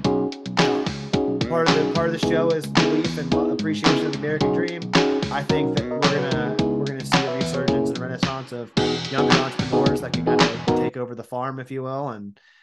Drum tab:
CC |----------------|----------------|----------------|----------------|
HH |x-xxx-o-x-x-x-x-|x-xxx-o-x-x-x-x-|x-xxx-o-x-x-x-x-|x-xxx-oxx-x-----|
CP |----x-------x---|----x-------x---|----x-------x---|----x-----------|
SD |----o-------o---|----o-------o---|----o-------o---|----o-------o---|
BD |o-----o-o-o---o-|o-----o-o-------|o-----o-o-o---o-|o-----o-o---o---|

CC |x---------------|
HH |x-xxx-o-x-x-x-x-|
CP |----x-------x---|
SD |----o-------o---|
BD |o-----o-o-o---o-|